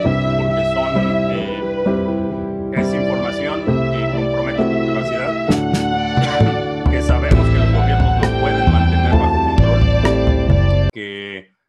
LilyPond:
<<
  \new Staff \with { instrumentName = "Tonewheel organ" } { \time 4/4 \key a \dorian \tempo 4 = 66 << { r1 | r1 | e'''2 d'''2 | } \\ { r1 | r1 | <g c'' a''>1 | } >> }
  \new Staff \with { instrumentName = "Violin section" } { \time 4/4 \key a \dorian e''8 e''4 b'4 r8 d''4 | e''8 d''8 e''4 fis''8 d''4 d''8 | e''8 fis''8 g''4 a''8 d''4 d''8 | }
  \new Staff \with { instrumentName = "Grand piano" } { \time 4/4 \key a \dorian <g c' e' g'>4 <g c' e' g'>4 <g c' e' g'>4 <g c' e' g'>4 | <a c' e' g'>4 <a c' e' fis'>4 <a d' fis' a'>4 <a d' fis' a'>4 | <a c' e' fis' g'>4 <a c' e' g'>4 <a c' e' f' fis'>4 <a c' e' g'>4 | }
  \new Staff \with { instrumentName = "Grand piano" } { \clef bass \time 4/4 \key a \dorian <c, g,>1 | <c, c>2 <d, a,>2 | <a, e>4. r2 r8 | }
  \new Staff \with { instrumentName = "Steel-string acoustic guitar" } { \time 4/4 \key a \dorian <c e g e' g'>8 <e g e' g'>8 <c e g e' g'>8 <e g e' g'>16 <g e' g'>16 <e g e' g'>16 <g e' g'>16 <e g e' g'>8 <c e g e' g'>8 <e g e' g'>8 | <c e a e' g'>8 <e a e' g'>8 <c e a e' g'>8 <e a e' g'>16 <a e' g'>16 <d a d'>16 <a d' fis'>16 <d a d' fis'>8 <d a d' fis'>8 <d a d' fis'>8 | <a, e g c' g'>8 <e g g'>8 <a, e g c' g'>8 <e g c' g'>16 <g c' g'>8 <g c' g'>8 <g c' g'>16 <a, e g c' g'>8 <e g c' g'>16 <g c' g'>16 | }
  \new Staff \with { instrumentName = "Fingered electric bass" } { \clef bass \time 4/4 \key a \dorian r1 | r1 | a,,4. e,4 a,,4 fis,,8 | }
  \new DrumStaff \with { instrumentName = "Drums" } \drummode { \time 4/4 r4 r4 r4 r4 | r4 r4 sn16 sn8 tommh16 toml8 tomfh16 tomfh16 | <cymc bd tomfh>8. tomfh16 ss8 tomfh8 tomfh8 bd16 tomfh16 ss16 tomfh16 tomfh8 | }
>>